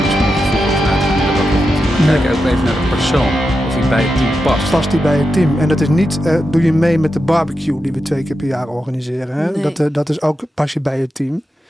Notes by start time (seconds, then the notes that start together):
Already playing: G2 D3 G3 G5
0.04 F1 G2 D3 G3, snare
0.20 G1 G2 D3 G3, kick, ride
0.36 G1 G2 D3 G3, snare
0.45 kick
0.52 G1 G2 D3 G3, kick, ride
0.68 G1 G2 D3 G3, snare
0.85 G1 G2 D3 G3, kick, ride
1.02 G2 D3 G3, snare
1.11 kick
1.17 F1 G2 D3 G3, kick, ride
1.35 G1 G2 D3 G3, snare
1.51 G1 G2 D3 G3, kick, snare
1.68 G1 G2 D3 G3, floor tom
1.83 F1 F2 C3 F3, kick, crash
2.01 F1, snare
2.17 F1, kick, open hi-hat
2.34 F1, snare
2.50 F1, kick, open hi-hat
2.66 F1 F2 C3 F3, snare
2.82 F1 F2 C3 F3, kick, open hi-hat
2.99 B1, snare
3.15 C2 C3 G3, kick, snare
3.20 C4
3.32 C2
3.48 C2, kick, snare
3.65 C2
3.82 C2, kick, snare
3.97 C2 C3 G3 C4, snare
4.15 C2 C3 G3 C4, kick, snare
4.32 F1, snare
4.47 G1 G2 D3, kick, crash
4.51 G3